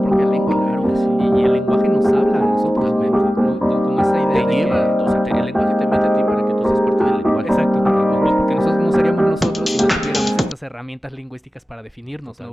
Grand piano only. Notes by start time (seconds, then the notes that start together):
0.11 G3 A#3 C4 D#4 G4
0.46 G3 A#3 C4 D#4 A#4
0.83 G3 A#3 C4 D#4 G4
1.19 G3 A#3 C4 D#4 G4
1.32 G3 A#3 C4 D#4 G4
1.43 G3 A#3 C4 D#4 G4
1.67 G#3 A#3 C4 D#4 G4
2.04 G#3 A#3 C4 D#4 G4
2.40 G#3 A#3 C4 D#4 G#4
2.77 G#3 A#3 C4 D#4 G4
3.13 G#3 A#3 C4 D#4 G4
3.37 G#3 A#3 C4 D#4 G4
3.61 G3 A#3 C4 D#4 G4
3.98 G3 A#3 C4 D#4 G4
4.33 G3 A#3 C4 D#4 A#4
4.70 G3 A#3 C4 D#4 G4
5.06 G3 A#3 C4 D#4 G4
5.30 G3 A#3 C4 D#4 G4
5.55 G#3 A#3 C4 D#4 G4
5.91 G#3 A#3 C4 D#4 G4
6.27 G#3 A#3 C4 D#4 G#4
6.64 G#3 A#3 C4 D#4 G4
7.00 G#3 A#3 C4 D#4 G4
7.24 G#3 A#3 C4 D#4 G4
7.48 G3 A#3 C4 D#4 G4
7.85 G3 A#3 C4 D#4 G4
8.21 G3 A#3 C4 D#4 A#4
8.58 G3 A#3 C4 D#4 G4
8.93 G3 A#3 C4 D#4 G4
9.17 G3 A#3 C4 D#4 G4
9.41 G#3 A#3 C4 D#4 G4
9.79 G#3 A#3 C4 D#4 G4
10.14 G#3 A#3 C4 D#4 G#4